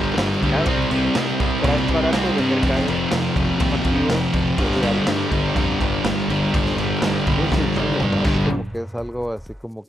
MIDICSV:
0, 0, Header, 1, 4, 480
1, 0, Start_track
1, 0, Tempo, 489396
1, 651, Time_signature, 4, 2, 24, 8
1, 9458, End_track
2, 0, Start_track
2, 0, Title_t, "Distorted electric guitar"
2, 0, Program_c, 0, 30
2, 0, Note_on_c, 0, 43, 73
2, 0, Note_on_c, 0, 50, 85
2, 0, Note_on_c, 0, 55, 83
2, 158, Note_off_c, 0, 43, 0
2, 161, Note_off_c, 0, 50, 0
2, 170, Note_off_c, 0, 55, 0
2, 170, Note_on_c, 0, 43, 91
2, 172, Note_on_c, 0, 50, 109
2, 181, Note_on_c, 0, 55, 111
2, 399, Note_off_c, 0, 43, 0
2, 409, Note_off_c, 0, 50, 0
2, 411, Note_on_c, 0, 43, 85
2, 416, Note_off_c, 0, 55, 0
2, 421, Note_on_c, 0, 50, 87
2, 428, Note_on_c, 0, 55, 97
2, 637, Note_off_c, 0, 43, 0
2, 642, Note_off_c, 0, 50, 0
2, 645, Note_off_c, 0, 55, 0
2, 654, Note_on_c, 0, 48, 95
2, 660, Note_on_c, 0, 55, 93
2, 664, Note_on_c, 0, 60, 110
2, 877, Note_off_c, 0, 48, 0
2, 887, Note_off_c, 0, 55, 0
2, 889, Note_on_c, 0, 48, 84
2, 896, Note_off_c, 0, 60, 0
2, 899, Note_on_c, 0, 55, 86
2, 900, Note_on_c, 0, 60, 91
2, 1117, Note_off_c, 0, 48, 0
2, 1122, Note_off_c, 0, 55, 0
2, 1129, Note_on_c, 0, 48, 96
2, 1133, Note_on_c, 0, 55, 97
2, 1136, Note_off_c, 0, 60, 0
2, 1140, Note_on_c, 0, 60, 109
2, 1364, Note_off_c, 0, 48, 0
2, 1372, Note_off_c, 0, 55, 0
2, 1376, Note_on_c, 0, 48, 80
2, 1384, Note_off_c, 0, 60, 0
2, 1384, Note_on_c, 0, 55, 89
2, 1388, Note_on_c, 0, 60, 88
2, 1603, Note_off_c, 0, 48, 0
2, 1611, Note_off_c, 0, 55, 0
2, 1615, Note_on_c, 0, 48, 88
2, 1617, Note_off_c, 0, 60, 0
2, 1623, Note_on_c, 0, 55, 101
2, 1629, Note_on_c, 0, 60, 90
2, 1841, Note_off_c, 0, 48, 0
2, 1851, Note_off_c, 0, 55, 0
2, 1853, Note_on_c, 0, 48, 83
2, 1860, Note_off_c, 0, 60, 0
2, 1863, Note_on_c, 0, 55, 83
2, 1872, Note_on_c, 0, 60, 84
2, 2067, Note_off_c, 0, 48, 0
2, 2078, Note_off_c, 0, 55, 0
2, 2079, Note_on_c, 0, 48, 97
2, 2087, Note_off_c, 0, 60, 0
2, 2090, Note_on_c, 0, 55, 112
2, 2099, Note_on_c, 0, 60, 113
2, 2325, Note_off_c, 0, 48, 0
2, 2332, Note_off_c, 0, 55, 0
2, 2337, Note_on_c, 0, 48, 88
2, 2340, Note_off_c, 0, 60, 0
2, 2344, Note_on_c, 0, 55, 88
2, 2352, Note_on_c, 0, 60, 91
2, 2560, Note_off_c, 0, 48, 0
2, 2563, Note_off_c, 0, 55, 0
2, 2567, Note_off_c, 0, 60, 0
2, 2570, Note_on_c, 0, 41, 98
2, 2577, Note_on_c, 0, 48, 103
2, 2579, Note_on_c, 0, 53, 101
2, 2794, Note_off_c, 0, 41, 0
2, 2801, Note_off_c, 0, 48, 0
2, 2806, Note_on_c, 0, 41, 87
2, 2810, Note_off_c, 0, 53, 0
2, 2813, Note_on_c, 0, 48, 89
2, 2822, Note_on_c, 0, 53, 102
2, 3041, Note_off_c, 0, 41, 0
2, 3049, Note_off_c, 0, 48, 0
2, 3052, Note_on_c, 0, 41, 89
2, 3058, Note_off_c, 0, 53, 0
2, 3060, Note_on_c, 0, 48, 91
2, 3070, Note_on_c, 0, 53, 100
2, 3284, Note_off_c, 0, 41, 0
2, 3288, Note_off_c, 0, 48, 0
2, 3295, Note_off_c, 0, 53, 0
2, 3296, Note_on_c, 0, 41, 82
2, 3299, Note_on_c, 0, 48, 88
2, 3306, Note_on_c, 0, 53, 95
2, 3514, Note_off_c, 0, 41, 0
2, 3521, Note_off_c, 0, 48, 0
2, 3525, Note_on_c, 0, 41, 93
2, 3526, Note_off_c, 0, 53, 0
2, 3533, Note_on_c, 0, 48, 102
2, 3538, Note_on_c, 0, 53, 104
2, 3762, Note_off_c, 0, 41, 0
2, 3765, Note_off_c, 0, 48, 0
2, 3771, Note_off_c, 0, 53, 0
2, 3774, Note_on_c, 0, 41, 74
2, 3777, Note_on_c, 0, 48, 86
2, 3783, Note_on_c, 0, 53, 92
2, 3999, Note_off_c, 0, 41, 0
2, 4005, Note_off_c, 0, 48, 0
2, 4011, Note_off_c, 0, 53, 0
2, 4011, Note_on_c, 0, 41, 104
2, 4017, Note_on_c, 0, 48, 108
2, 4022, Note_on_c, 0, 53, 105
2, 4236, Note_off_c, 0, 41, 0
2, 4243, Note_off_c, 0, 48, 0
2, 4247, Note_off_c, 0, 53, 0
2, 4248, Note_on_c, 0, 41, 93
2, 4255, Note_on_c, 0, 48, 96
2, 4259, Note_on_c, 0, 53, 91
2, 4475, Note_off_c, 0, 41, 0
2, 4479, Note_off_c, 0, 48, 0
2, 4481, Note_off_c, 0, 53, 0
2, 4504, Note_on_c, 0, 43, 91
2, 4508, Note_on_c, 0, 50, 107
2, 4521, Note_on_c, 0, 55, 119
2, 4731, Note_off_c, 0, 43, 0
2, 4731, Note_off_c, 0, 50, 0
2, 4735, Note_on_c, 0, 43, 92
2, 4743, Note_on_c, 0, 50, 95
2, 4748, Note_off_c, 0, 55, 0
2, 4752, Note_on_c, 0, 55, 93
2, 4968, Note_off_c, 0, 50, 0
2, 4969, Note_off_c, 0, 43, 0
2, 4973, Note_on_c, 0, 43, 94
2, 4980, Note_off_c, 0, 55, 0
2, 4980, Note_on_c, 0, 50, 103
2, 4984, Note_on_c, 0, 55, 121
2, 5202, Note_off_c, 0, 43, 0
2, 5206, Note_on_c, 0, 43, 85
2, 5207, Note_off_c, 0, 50, 0
2, 5219, Note_on_c, 0, 50, 98
2, 5220, Note_off_c, 0, 55, 0
2, 5224, Note_on_c, 0, 55, 95
2, 5445, Note_off_c, 0, 43, 0
2, 5446, Note_off_c, 0, 50, 0
2, 5449, Note_on_c, 0, 43, 91
2, 5457, Note_off_c, 0, 55, 0
2, 5457, Note_on_c, 0, 50, 97
2, 5461, Note_on_c, 0, 55, 97
2, 5682, Note_off_c, 0, 50, 0
2, 5685, Note_off_c, 0, 43, 0
2, 5689, Note_on_c, 0, 43, 78
2, 5694, Note_on_c, 0, 50, 89
2, 5697, Note_off_c, 0, 55, 0
2, 5701, Note_on_c, 0, 55, 86
2, 5925, Note_off_c, 0, 50, 0
2, 5928, Note_off_c, 0, 43, 0
2, 5932, Note_on_c, 0, 43, 103
2, 5937, Note_on_c, 0, 50, 106
2, 5942, Note_off_c, 0, 55, 0
2, 5946, Note_on_c, 0, 55, 109
2, 6170, Note_off_c, 0, 50, 0
2, 6172, Note_off_c, 0, 43, 0
2, 6176, Note_on_c, 0, 43, 83
2, 6182, Note_on_c, 0, 50, 88
2, 6186, Note_off_c, 0, 55, 0
2, 6190, Note_on_c, 0, 55, 97
2, 6401, Note_off_c, 0, 43, 0
2, 6407, Note_off_c, 0, 50, 0
2, 6413, Note_off_c, 0, 55, 0
2, 6413, Note_on_c, 0, 43, 99
2, 6418, Note_on_c, 0, 50, 105
2, 6424, Note_on_c, 0, 55, 111
2, 6630, Note_off_c, 0, 43, 0
2, 6641, Note_off_c, 0, 50, 0
2, 6642, Note_on_c, 0, 43, 82
2, 6649, Note_off_c, 0, 55, 0
2, 6653, Note_on_c, 0, 50, 84
2, 6661, Note_on_c, 0, 55, 97
2, 6877, Note_off_c, 0, 43, 0
2, 6882, Note_off_c, 0, 50, 0
2, 6889, Note_on_c, 0, 43, 103
2, 6891, Note_off_c, 0, 55, 0
2, 6894, Note_on_c, 0, 50, 103
2, 6903, Note_on_c, 0, 55, 99
2, 7111, Note_off_c, 0, 43, 0
2, 7121, Note_off_c, 0, 50, 0
2, 7122, Note_on_c, 0, 43, 80
2, 7127, Note_off_c, 0, 55, 0
2, 7133, Note_on_c, 0, 50, 98
2, 7139, Note_on_c, 0, 55, 90
2, 7350, Note_off_c, 0, 43, 0
2, 7354, Note_off_c, 0, 50, 0
2, 7359, Note_off_c, 0, 55, 0
2, 7362, Note_on_c, 0, 43, 88
2, 7365, Note_on_c, 0, 50, 92
2, 7371, Note_on_c, 0, 55, 101
2, 7600, Note_off_c, 0, 43, 0
2, 7606, Note_off_c, 0, 50, 0
2, 7612, Note_off_c, 0, 55, 0
2, 7612, Note_on_c, 0, 43, 80
2, 7617, Note_on_c, 0, 50, 90
2, 7624, Note_on_c, 0, 55, 94
2, 7850, Note_off_c, 0, 43, 0
2, 7857, Note_off_c, 0, 50, 0
2, 7861, Note_off_c, 0, 55, 0
2, 7862, Note_on_c, 0, 43, 101
2, 7869, Note_on_c, 0, 50, 90
2, 7872, Note_on_c, 0, 55, 104
2, 8089, Note_off_c, 0, 43, 0
2, 8096, Note_off_c, 0, 50, 0
2, 8101, Note_on_c, 0, 43, 90
2, 8102, Note_off_c, 0, 55, 0
2, 8107, Note_on_c, 0, 50, 97
2, 8115, Note_on_c, 0, 55, 97
2, 8288, Note_off_c, 0, 43, 0
2, 8291, Note_off_c, 0, 50, 0
2, 8295, Note_off_c, 0, 55, 0
2, 9458, End_track
3, 0, Start_track
3, 0, Title_t, "Picked electric bass"
3, 0, Program_c, 1, 34
3, 166, Note_on_c, 1, 31, 92
3, 322, Note_off_c, 1, 31, 0
3, 419, Note_on_c, 1, 38, 88
3, 570, Note_off_c, 1, 38, 0
3, 652, Note_on_c, 1, 36, 97
3, 805, Note_off_c, 1, 36, 0
3, 893, Note_on_c, 1, 36, 93
3, 1046, Note_off_c, 1, 36, 0
3, 1135, Note_on_c, 1, 48, 92
3, 1288, Note_off_c, 1, 48, 0
3, 1370, Note_on_c, 1, 36, 82
3, 1524, Note_off_c, 1, 36, 0
3, 1607, Note_on_c, 1, 46, 87
3, 1762, Note_off_c, 1, 46, 0
3, 1856, Note_on_c, 1, 36, 86
3, 2008, Note_off_c, 1, 36, 0
3, 2096, Note_on_c, 1, 36, 94
3, 2248, Note_off_c, 1, 36, 0
3, 2344, Note_on_c, 1, 43, 89
3, 2583, Note_on_c, 1, 29, 99
3, 2598, Note_off_c, 1, 43, 0
3, 2733, Note_off_c, 1, 29, 0
3, 2831, Note_on_c, 1, 29, 85
3, 2978, Note_off_c, 1, 29, 0
3, 3064, Note_on_c, 1, 41, 97
3, 3214, Note_off_c, 1, 41, 0
3, 3290, Note_on_c, 1, 29, 85
3, 3444, Note_off_c, 1, 29, 0
3, 3541, Note_on_c, 1, 39, 94
3, 3691, Note_off_c, 1, 39, 0
3, 3783, Note_on_c, 1, 29, 90
3, 3933, Note_off_c, 1, 29, 0
3, 4022, Note_on_c, 1, 29, 99
3, 4172, Note_off_c, 1, 29, 0
3, 4261, Note_on_c, 1, 29, 91
3, 4411, Note_off_c, 1, 29, 0
3, 4489, Note_on_c, 1, 31, 104
3, 4644, Note_off_c, 1, 31, 0
3, 4739, Note_on_c, 1, 31, 94
3, 4890, Note_off_c, 1, 31, 0
3, 4971, Note_on_c, 1, 43, 97
3, 5125, Note_off_c, 1, 43, 0
3, 5210, Note_on_c, 1, 31, 86
3, 5364, Note_off_c, 1, 31, 0
3, 5454, Note_on_c, 1, 41, 94
3, 5607, Note_off_c, 1, 41, 0
3, 5692, Note_on_c, 1, 31, 90
3, 5846, Note_off_c, 1, 31, 0
3, 5920, Note_on_c, 1, 31, 94
3, 6077, Note_off_c, 1, 31, 0
3, 6161, Note_on_c, 1, 31, 95
3, 6318, Note_off_c, 1, 31, 0
3, 6414, Note_on_c, 1, 31, 100
3, 6567, Note_off_c, 1, 31, 0
3, 6632, Note_on_c, 1, 31, 90
3, 6792, Note_off_c, 1, 31, 0
3, 6879, Note_on_c, 1, 43, 102
3, 7037, Note_off_c, 1, 43, 0
3, 7127, Note_on_c, 1, 31, 84
3, 7282, Note_off_c, 1, 31, 0
3, 7375, Note_on_c, 1, 41, 88
3, 7527, Note_off_c, 1, 41, 0
3, 7605, Note_on_c, 1, 31, 93
3, 7761, Note_off_c, 1, 31, 0
3, 7843, Note_on_c, 1, 31, 93
3, 7999, Note_off_c, 1, 31, 0
3, 8093, Note_on_c, 1, 31, 98
3, 8316, Note_off_c, 1, 31, 0
3, 9458, End_track
4, 0, Start_track
4, 0, Title_t, "Drums"
4, 175, Note_on_c, 9, 49, 85
4, 176, Note_on_c, 9, 38, 117
4, 273, Note_off_c, 9, 49, 0
4, 274, Note_off_c, 9, 38, 0
4, 418, Note_on_c, 9, 36, 79
4, 422, Note_on_c, 9, 49, 62
4, 516, Note_off_c, 9, 36, 0
4, 520, Note_off_c, 9, 49, 0
4, 643, Note_on_c, 9, 49, 85
4, 654, Note_on_c, 9, 36, 115
4, 741, Note_off_c, 9, 49, 0
4, 752, Note_off_c, 9, 36, 0
4, 891, Note_on_c, 9, 49, 60
4, 989, Note_off_c, 9, 49, 0
4, 1128, Note_on_c, 9, 49, 77
4, 1129, Note_on_c, 9, 38, 118
4, 1226, Note_off_c, 9, 49, 0
4, 1227, Note_off_c, 9, 38, 0
4, 1372, Note_on_c, 9, 49, 64
4, 1375, Note_on_c, 9, 36, 88
4, 1470, Note_off_c, 9, 49, 0
4, 1473, Note_off_c, 9, 36, 0
4, 1609, Note_on_c, 9, 49, 86
4, 1612, Note_on_c, 9, 36, 115
4, 1707, Note_off_c, 9, 49, 0
4, 1710, Note_off_c, 9, 36, 0
4, 1844, Note_on_c, 9, 49, 63
4, 1854, Note_on_c, 9, 36, 92
4, 1943, Note_off_c, 9, 49, 0
4, 1952, Note_off_c, 9, 36, 0
4, 2087, Note_on_c, 9, 49, 78
4, 2088, Note_on_c, 9, 38, 114
4, 2185, Note_off_c, 9, 49, 0
4, 2186, Note_off_c, 9, 38, 0
4, 2335, Note_on_c, 9, 49, 64
4, 2433, Note_off_c, 9, 49, 0
4, 2577, Note_on_c, 9, 49, 85
4, 2579, Note_on_c, 9, 36, 110
4, 2675, Note_off_c, 9, 49, 0
4, 2677, Note_off_c, 9, 36, 0
4, 2702, Note_on_c, 9, 38, 34
4, 2800, Note_off_c, 9, 38, 0
4, 2824, Note_on_c, 9, 49, 63
4, 2922, Note_off_c, 9, 49, 0
4, 3055, Note_on_c, 9, 38, 119
4, 3055, Note_on_c, 9, 49, 86
4, 3153, Note_off_c, 9, 49, 0
4, 3154, Note_off_c, 9, 38, 0
4, 3297, Note_on_c, 9, 36, 87
4, 3300, Note_on_c, 9, 49, 72
4, 3395, Note_off_c, 9, 36, 0
4, 3398, Note_off_c, 9, 49, 0
4, 3529, Note_on_c, 9, 49, 92
4, 3538, Note_on_c, 9, 36, 124
4, 3627, Note_off_c, 9, 49, 0
4, 3636, Note_off_c, 9, 36, 0
4, 3770, Note_on_c, 9, 49, 68
4, 3778, Note_on_c, 9, 36, 97
4, 3868, Note_off_c, 9, 49, 0
4, 3876, Note_off_c, 9, 36, 0
4, 4017, Note_on_c, 9, 49, 83
4, 4018, Note_on_c, 9, 38, 109
4, 4115, Note_off_c, 9, 49, 0
4, 4116, Note_off_c, 9, 38, 0
4, 4251, Note_on_c, 9, 49, 69
4, 4256, Note_on_c, 9, 36, 84
4, 4349, Note_off_c, 9, 49, 0
4, 4354, Note_off_c, 9, 36, 0
4, 4492, Note_on_c, 9, 49, 89
4, 4495, Note_on_c, 9, 36, 109
4, 4590, Note_off_c, 9, 49, 0
4, 4593, Note_off_c, 9, 36, 0
4, 4624, Note_on_c, 9, 38, 36
4, 4722, Note_off_c, 9, 38, 0
4, 4733, Note_on_c, 9, 49, 64
4, 4831, Note_off_c, 9, 49, 0
4, 4970, Note_on_c, 9, 49, 86
4, 4971, Note_on_c, 9, 38, 117
4, 5068, Note_off_c, 9, 49, 0
4, 5069, Note_off_c, 9, 38, 0
4, 5215, Note_on_c, 9, 36, 83
4, 5215, Note_on_c, 9, 49, 64
4, 5313, Note_off_c, 9, 36, 0
4, 5313, Note_off_c, 9, 49, 0
4, 5453, Note_on_c, 9, 36, 113
4, 5457, Note_on_c, 9, 49, 82
4, 5552, Note_off_c, 9, 36, 0
4, 5555, Note_off_c, 9, 49, 0
4, 5694, Note_on_c, 9, 36, 88
4, 5696, Note_on_c, 9, 49, 62
4, 5792, Note_off_c, 9, 36, 0
4, 5795, Note_off_c, 9, 49, 0
4, 5929, Note_on_c, 9, 49, 78
4, 5930, Note_on_c, 9, 38, 118
4, 6027, Note_off_c, 9, 49, 0
4, 6028, Note_off_c, 9, 38, 0
4, 6179, Note_on_c, 9, 49, 62
4, 6277, Note_off_c, 9, 49, 0
4, 6416, Note_on_c, 9, 36, 110
4, 6416, Note_on_c, 9, 49, 80
4, 6514, Note_off_c, 9, 36, 0
4, 6514, Note_off_c, 9, 49, 0
4, 6530, Note_on_c, 9, 38, 36
4, 6628, Note_off_c, 9, 38, 0
4, 6651, Note_on_c, 9, 49, 64
4, 6749, Note_off_c, 9, 49, 0
4, 6885, Note_on_c, 9, 49, 85
4, 6886, Note_on_c, 9, 38, 109
4, 6983, Note_off_c, 9, 49, 0
4, 6984, Note_off_c, 9, 38, 0
4, 7127, Note_on_c, 9, 49, 69
4, 7132, Note_on_c, 9, 36, 91
4, 7225, Note_off_c, 9, 49, 0
4, 7230, Note_off_c, 9, 36, 0
4, 7374, Note_on_c, 9, 36, 115
4, 7376, Note_on_c, 9, 38, 69
4, 7472, Note_off_c, 9, 36, 0
4, 7474, Note_off_c, 9, 38, 0
4, 7614, Note_on_c, 9, 48, 79
4, 7712, Note_off_c, 9, 48, 0
4, 7847, Note_on_c, 9, 47, 88
4, 7945, Note_off_c, 9, 47, 0
4, 7970, Note_on_c, 9, 45, 80
4, 8068, Note_off_c, 9, 45, 0
4, 8086, Note_on_c, 9, 57, 89
4, 8093, Note_on_c, 9, 36, 112
4, 8184, Note_off_c, 9, 57, 0
4, 8191, Note_off_c, 9, 36, 0
4, 9458, End_track
0, 0, End_of_file